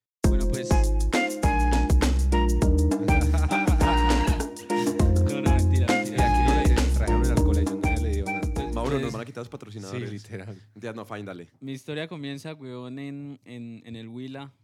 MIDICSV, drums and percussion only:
0, 0, Header, 1, 2, 480
1, 0, Start_track
1, 0, Tempo, 594059
1, 196, Time_signature, 4, 2, 24, 8
1, 9573, End_track
2, 0, Start_track
2, 0, Title_t, "Drums"
2, 194, Note_on_c, 9, 82, 71
2, 196, Note_on_c, 9, 36, 108
2, 196, Note_on_c, 9, 42, 86
2, 275, Note_off_c, 9, 82, 0
2, 277, Note_off_c, 9, 36, 0
2, 277, Note_off_c, 9, 42, 0
2, 328, Note_on_c, 9, 82, 59
2, 332, Note_on_c, 9, 42, 62
2, 409, Note_off_c, 9, 82, 0
2, 412, Note_off_c, 9, 42, 0
2, 434, Note_on_c, 9, 82, 58
2, 437, Note_on_c, 9, 42, 77
2, 514, Note_off_c, 9, 82, 0
2, 518, Note_off_c, 9, 42, 0
2, 572, Note_on_c, 9, 36, 105
2, 573, Note_on_c, 9, 82, 73
2, 652, Note_off_c, 9, 36, 0
2, 654, Note_off_c, 9, 82, 0
2, 675, Note_on_c, 9, 42, 76
2, 681, Note_on_c, 9, 82, 70
2, 756, Note_off_c, 9, 42, 0
2, 762, Note_off_c, 9, 82, 0
2, 809, Note_on_c, 9, 82, 53
2, 812, Note_on_c, 9, 42, 61
2, 890, Note_off_c, 9, 82, 0
2, 893, Note_off_c, 9, 42, 0
2, 916, Note_on_c, 9, 42, 67
2, 919, Note_on_c, 9, 38, 105
2, 920, Note_on_c, 9, 82, 55
2, 924, Note_on_c, 9, 37, 83
2, 997, Note_off_c, 9, 42, 0
2, 1000, Note_off_c, 9, 38, 0
2, 1001, Note_off_c, 9, 82, 0
2, 1005, Note_off_c, 9, 37, 0
2, 1049, Note_on_c, 9, 82, 78
2, 1130, Note_off_c, 9, 82, 0
2, 1154, Note_on_c, 9, 82, 72
2, 1157, Note_on_c, 9, 42, 76
2, 1158, Note_on_c, 9, 36, 87
2, 1234, Note_off_c, 9, 82, 0
2, 1238, Note_off_c, 9, 42, 0
2, 1239, Note_off_c, 9, 36, 0
2, 1287, Note_on_c, 9, 82, 44
2, 1368, Note_off_c, 9, 82, 0
2, 1395, Note_on_c, 9, 38, 69
2, 1396, Note_on_c, 9, 82, 44
2, 1398, Note_on_c, 9, 42, 86
2, 1475, Note_off_c, 9, 38, 0
2, 1477, Note_off_c, 9, 82, 0
2, 1478, Note_off_c, 9, 42, 0
2, 1533, Note_on_c, 9, 36, 84
2, 1533, Note_on_c, 9, 82, 76
2, 1614, Note_off_c, 9, 36, 0
2, 1614, Note_off_c, 9, 82, 0
2, 1635, Note_on_c, 9, 37, 91
2, 1635, Note_on_c, 9, 38, 107
2, 1636, Note_on_c, 9, 82, 72
2, 1638, Note_on_c, 9, 42, 78
2, 1640, Note_off_c, 9, 37, 0
2, 1640, Note_on_c, 9, 37, 88
2, 1716, Note_off_c, 9, 38, 0
2, 1717, Note_off_c, 9, 82, 0
2, 1718, Note_off_c, 9, 42, 0
2, 1721, Note_off_c, 9, 37, 0
2, 1768, Note_on_c, 9, 42, 61
2, 1774, Note_on_c, 9, 82, 56
2, 1849, Note_off_c, 9, 42, 0
2, 1855, Note_off_c, 9, 82, 0
2, 1877, Note_on_c, 9, 42, 77
2, 1957, Note_off_c, 9, 42, 0
2, 2012, Note_on_c, 9, 82, 77
2, 2093, Note_off_c, 9, 82, 0
2, 2115, Note_on_c, 9, 82, 66
2, 2116, Note_on_c, 9, 36, 112
2, 2116, Note_on_c, 9, 42, 88
2, 2195, Note_off_c, 9, 82, 0
2, 2197, Note_off_c, 9, 36, 0
2, 2197, Note_off_c, 9, 42, 0
2, 2248, Note_on_c, 9, 82, 58
2, 2252, Note_on_c, 9, 42, 61
2, 2329, Note_off_c, 9, 82, 0
2, 2332, Note_off_c, 9, 42, 0
2, 2354, Note_on_c, 9, 65, 78
2, 2354, Note_on_c, 9, 82, 57
2, 2357, Note_on_c, 9, 42, 79
2, 2435, Note_off_c, 9, 65, 0
2, 2435, Note_off_c, 9, 82, 0
2, 2438, Note_off_c, 9, 42, 0
2, 2491, Note_on_c, 9, 36, 100
2, 2493, Note_on_c, 9, 82, 76
2, 2572, Note_off_c, 9, 36, 0
2, 2574, Note_off_c, 9, 82, 0
2, 2595, Note_on_c, 9, 42, 75
2, 2601, Note_on_c, 9, 82, 68
2, 2676, Note_off_c, 9, 42, 0
2, 2682, Note_off_c, 9, 82, 0
2, 2728, Note_on_c, 9, 82, 49
2, 2731, Note_on_c, 9, 42, 56
2, 2809, Note_off_c, 9, 82, 0
2, 2812, Note_off_c, 9, 42, 0
2, 2836, Note_on_c, 9, 42, 69
2, 2839, Note_on_c, 9, 82, 55
2, 2916, Note_off_c, 9, 42, 0
2, 2920, Note_off_c, 9, 82, 0
2, 2969, Note_on_c, 9, 82, 80
2, 2970, Note_on_c, 9, 36, 101
2, 3050, Note_off_c, 9, 82, 0
2, 3051, Note_off_c, 9, 36, 0
2, 3075, Note_on_c, 9, 82, 74
2, 3078, Note_on_c, 9, 36, 90
2, 3078, Note_on_c, 9, 42, 72
2, 3155, Note_off_c, 9, 82, 0
2, 3158, Note_off_c, 9, 42, 0
2, 3159, Note_off_c, 9, 36, 0
2, 3208, Note_on_c, 9, 82, 47
2, 3288, Note_off_c, 9, 82, 0
2, 3315, Note_on_c, 9, 38, 122
2, 3317, Note_on_c, 9, 42, 85
2, 3317, Note_on_c, 9, 82, 48
2, 3319, Note_on_c, 9, 37, 94
2, 3395, Note_off_c, 9, 38, 0
2, 3398, Note_off_c, 9, 42, 0
2, 3398, Note_off_c, 9, 82, 0
2, 3400, Note_off_c, 9, 37, 0
2, 3453, Note_on_c, 9, 36, 80
2, 3453, Note_on_c, 9, 82, 77
2, 3534, Note_off_c, 9, 36, 0
2, 3534, Note_off_c, 9, 82, 0
2, 3555, Note_on_c, 9, 37, 86
2, 3555, Note_on_c, 9, 65, 53
2, 3555, Note_on_c, 9, 82, 75
2, 3558, Note_on_c, 9, 42, 77
2, 3636, Note_off_c, 9, 37, 0
2, 3636, Note_off_c, 9, 65, 0
2, 3636, Note_off_c, 9, 82, 0
2, 3638, Note_off_c, 9, 42, 0
2, 3689, Note_on_c, 9, 42, 59
2, 3694, Note_on_c, 9, 82, 53
2, 3769, Note_off_c, 9, 42, 0
2, 3775, Note_off_c, 9, 82, 0
2, 3796, Note_on_c, 9, 42, 79
2, 3877, Note_off_c, 9, 42, 0
2, 3932, Note_on_c, 9, 65, 78
2, 3932, Note_on_c, 9, 82, 80
2, 4013, Note_off_c, 9, 65, 0
2, 4013, Note_off_c, 9, 82, 0
2, 4035, Note_on_c, 9, 82, 70
2, 4036, Note_on_c, 9, 36, 110
2, 4036, Note_on_c, 9, 42, 88
2, 4115, Note_off_c, 9, 82, 0
2, 4117, Note_off_c, 9, 36, 0
2, 4117, Note_off_c, 9, 42, 0
2, 4168, Note_on_c, 9, 82, 61
2, 4172, Note_on_c, 9, 42, 61
2, 4249, Note_off_c, 9, 82, 0
2, 4253, Note_off_c, 9, 42, 0
2, 4275, Note_on_c, 9, 82, 57
2, 4277, Note_on_c, 9, 42, 77
2, 4355, Note_off_c, 9, 82, 0
2, 4357, Note_off_c, 9, 42, 0
2, 4412, Note_on_c, 9, 36, 100
2, 4413, Note_on_c, 9, 82, 79
2, 4492, Note_off_c, 9, 36, 0
2, 4494, Note_off_c, 9, 82, 0
2, 4515, Note_on_c, 9, 42, 76
2, 4520, Note_on_c, 9, 82, 67
2, 4596, Note_off_c, 9, 42, 0
2, 4601, Note_off_c, 9, 82, 0
2, 4648, Note_on_c, 9, 82, 50
2, 4652, Note_on_c, 9, 42, 57
2, 4728, Note_off_c, 9, 82, 0
2, 4733, Note_off_c, 9, 42, 0
2, 4756, Note_on_c, 9, 42, 67
2, 4759, Note_on_c, 9, 38, 103
2, 4760, Note_on_c, 9, 82, 58
2, 4764, Note_on_c, 9, 37, 83
2, 4837, Note_off_c, 9, 42, 0
2, 4840, Note_off_c, 9, 38, 0
2, 4840, Note_off_c, 9, 82, 0
2, 4844, Note_off_c, 9, 37, 0
2, 4889, Note_on_c, 9, 82, 79
2, 4970, Note_off_c, 9, 82, 0
2, 4995, Note_on_c, 9, 82, 73
2, 4998, Note_on_c, 9, 36, 86
2, 4998, Note_on_c, 9, 42, 76
2, 5076, Note_off_c, 9, 82, 0
2, 5079, Note_off_c, 9, 36, 0
2, 5079, Note_off_c, 9, 42, 0
2, 5128, Note_on_c, 9, 82, 49
2, 5209, Note_off_c, 9, 82, 0
2, 5235, Note_on_c, 9, 38, 68
2, 5237, Note_on_c, 9, 82, 44
2, 5238, Note_on_c, 9, 42, 87
2, 5316, Note_off_c, 9, 38, 0
2, 5318, Note_off_c, 9, 82, 0
2, 5319, Note_off_c, 9, 42, 0
2, 5373, Note_on_c, 9, 36, 86
2, 5374, Note_on_c, 9, 82, 81
2, 5454, Note_off_c, 9, 36, 0
2, 5454, Note_off_c, 9, 82, 0
2, 5475, Note_on_c, 9, 37, 90
2, 5475, Note_on_c, 9, 38, 106
2, 5476, Note_on_c, 9, 82, 74
2, 5478, Note_on_c, 9, 42, 74
2, 5480, Note_off_c, 9, 37, 0
2, 5480, Note_on_c, 9, 37, 87
2, 5556, Note_off_c, 9, 38, 0
2, 5557, Note_off_c, 9, 82, 0
2, 5559, Note_off_c, 9, 42, 0
2, 5561, Note_off_c, 9, 37, 0
2, 5609, Note_on_c, 9, 42, 59
2, 5614, Note_on_c, 9, 82, 54
2, 5690, Note_off_c, 9, 42, 0
2, 5695, Note_off_c, 9, 82, 0
2, 5717, Note_on_c, 9, 42, 81
2, 5798, Note_off_c, 9, 42, 0
2, 5852, Note_on_c, 9, 82, 77
2, 5932, Note_off_c, 9, 82, 0
2, 5954, Note_on_c, 9, 82, 69
2, 5956, Note_on_c, 9, 36, 112
2, 5957, Note_on_c, 9, 42, 88
2, 6035, Note_off_c, 9, 82, 0
2, 6037, Note_off_c, 9, 36, 0
2, 6037, Note_off_c, 9, 42, 0
2, 6088, Note_on_c, 9, 82, 58
2, 6092, Note_on_c, 9, 42, 63
2, 6169, Note_off_c, 9, 82, 0
2, 6172, Note_off_c, 9, 42, 0
2, 6193, Note_on_c, 9, 65, 79
2, 6193, Note_on_c, 9, 82, 58
2, 6197, Note_on_c, 9, 42, 82
2, 6274, Note_off_c, 9, 65, 0
2, 6274, Note_off_c, 9, 82, 0
2, 6278, Note_off_c, 9, 42, 0
2, 6332, Note_on_c, 9, 36, 102
2, 6332, Note_on_c, 9, 82, 77
2, 6412, Note_off_c, 9, 36, 0
2, 6413, Note_off_c, 9, 82, 0
2, 6436, Note_on_c, 9, 42, 79
2, 6440, Note_on_c, 9, 82, 69
2, 6516, Note_off_c, 9, 42, 0
2, 6521, Note_off_c, 9, 82, 0
2, 6568, Note_on_c, 9, 82, 52
2, 6572, Note_on_c, 9, 42, 61
2, 6649, Note_off_c, 9, 82, 0
2, 6653, Note_off_c, 9, 42, 0
2, 6677, Note_on_c, 9, 42, 66
2, 6680, Note_on_c, 9, 82, 57
2, 6757, Note_off_c, 9, 42, 0
2, 6761, Note_off_c, 9, 82, 0
2, 6810, Note_on_c, 9, 36, 98
2, 6810, Note_on_c, 9, 82, 80
2, 6891, Note_off_c, 9, 36, 0
2, 6891, Note_off_c, 9, 82, 0
2, 6915, Note_on_c, 9, 82, 72
2, 6918, Note_on_c, 9, 36, 88
2, 6918, Note_on_c, 9, 42, 72
2, 6996, Note_off_c, 9, 82, 0
2, 6999, Note_off_c, 9, 36, 0
2, 6999, Note_off_c, 9, 42, 0
2, 7048, Note_on_c, 9, 82, 47
2, 7052, Note_on_c, 9, 42, 60
2, 7129, Note_off_c, 9, 82, 0
2, 7133, Note_off_c, 9, 42, 0
2, 7155, Note_on_c, 9, 38, 123
2, 7157, Note_on_c, 9, 82, 46
2, 7158, Note_on_c, 9, 42, 83
2, 7160, Note_on_c, 9, 37, 88
2, 7236, Note_off_c, 9, 38, 0
2, 7237, Note_off_c, 9, 82, 0
2, 7239, Note_off_c, 9, 42, 0
2, 7241, Note_off_c, 9, 37, 0
2, 7293, Note_on_c, 9, 36, 83
2, 7293, Note_on_c, 9, 82, 77
2, 7374, Note_off_c, 9, 36, 0
2, 7374, Note_off_c, 9, 82, 0
2, 7396, Note_on_c, 9, 38, 63
2, 7396, Note_on_c, 9, 82, 70
2, 7399, Note_on_c, 9, 42, 75
2, 7477, Note_off_c, 9, 38, 0
2, 7477, Note_off_c, 9, 82, 0
2, 7480, Note_off_c, 9, 42, 0
2, 7530, Note_on_c, 9, 42, 60
2, 7534, Note_on_c, 9, 82, 55
2, 7611, Note_off_c, 9, 42, 0
2, 7615, Note_off_c, 9, 82, 0
2, 7638, Note_on_c, 9, 36, 96
2, 7638, Note_on_c, 9, 42, 78
2, 7719, Note_off_c, 9, 36, 0
2, 7719, Note_off_c, 9, 42, 0
2, 7772, Note_on_c, 9, 65, 76
2, 7772, Note_on_c, 9, 82, 80
2, 7853, Note_off_c, 9, 65, 0
2, 7853, Note_off_c, 9, 82, 0
2, 9573, End_track
0, 0, End_of_file